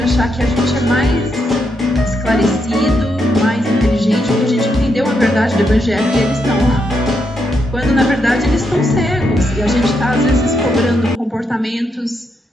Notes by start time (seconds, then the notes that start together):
Already playing: E3 B3 D4 G#4
0.10 E1, kick, snare, closed hi-hat
0.40 E3 B3 D4 G#4, kick, snare, closed hi-hat
0.56 F#1 G#3 B3 D4 F#4, snare, closed hi-hat
0.87 E3 B3 D4 G#4, snare, closed hi-hat
1.03 G#1, kick, snare, closed hi-hat
1.33 E3 B3 D4 G#4, muted fingered electric bass stroke, snare, closed hi-hat
1.49 A1, snare, closed hi-hat
1.79 E3 B3 D4 G#4, snare, closed hi-hat
1.96 B1 D#5, kick, snare, closed hi-hat
2.25 B2 A3 D#4 F#4 F#5, snare, closed hi-hat
2.42 D#2, snare, closed hi-hat
2.71 B2 A3 C#4 D#4 F#4 D#5, snare, closed hi-hat
2.88 F#2, kick, snare, closed hi-hat
3.18 B2 A3 D#4 F#4 D5, snare, closed hi-hat
3.35 G#2, snare, closed hi-hat
3.65 B2 A3 B3 C#4 D#4 E4 F#4 G4, snare, closed hi-hat
3.81 A2 C#5, kick, snare, closed hi-hat
4.11 A2 G3 C#4 E4 B4, snare, closed hi-hat
4.28 B2 A4, snare, closed hi-hat
4.57 A2 G3 B3 C#4 E4 G4 C#5, snare, closed hi-hat
4.74 G2, kick, snare, closed hi-hat
5.04 A2 G3 C#4 E4, snare, closed hi-hat
5.08 B4
5.20 F#2 C#5, snare, closed hi-hat
5.51 A2 G3 B3 C#4 D4 E4 F#4 G#4, snare, closed hi-hat
5.67 E2, kick, snare, closed hi-hat
5.97 E3 B3 D4 G#4 E5, muted fingered electric bass stroke, snare, closed hi-hat
6.13 C#2, snare, closed hi-hat
6.44 E3 B3 D4 F#4 G#4 D5, snare, closed hi-hat
6.60 B1 B4, kick, snare, closed hi-hat
6.77 G4
6.90 E3 B3 D4 E4 F#4 G#4, snare, closed hi-hat
7.06 G#1, snare, closed hi-hat
7.36 E3 B3 D4 G#4, snare, closed hi-hat
7.52 B1, kick, snare, closed hi-hat
7.82 B2 F#3 A3 D#4, kick, snare, closed hi-hat
7.99 A1, snare, closed hi-hat
8.28 B2 F#3 A3 D#4, snare, closed hi-hat
8.45 G#1, kick, snare
8.61 snare
8.74 B2 F#3 A3 D#4, high tom
8.90 F#1, mid tom
9.06 mid tom
9.20 B2 F#3 A3 D#4, floor tom
9.37 B1, kick, snare, crash
9.66 E3 B3 D4 G#4 B4, snare, ride
9.82 D2 G4, snare, ride
10.12 E3 G#3 B3 D4 E4 F#4 G#4, snare, ride
10.29 E2, kick, snare, ride
10.46 E4
10.58 E3 B3 D4 G#4, snare, ride
10.74 F#2, snare, ride
11.04 E3 B3 D4 G#4, snare, ride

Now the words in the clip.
achar que a gente é mais esclarecido, mais inteligente, porque a gente entendeu a verdade do evangelho e eles não. Quando na verdade eles estão cegos e a gente está às vezes cobrando comportamentos,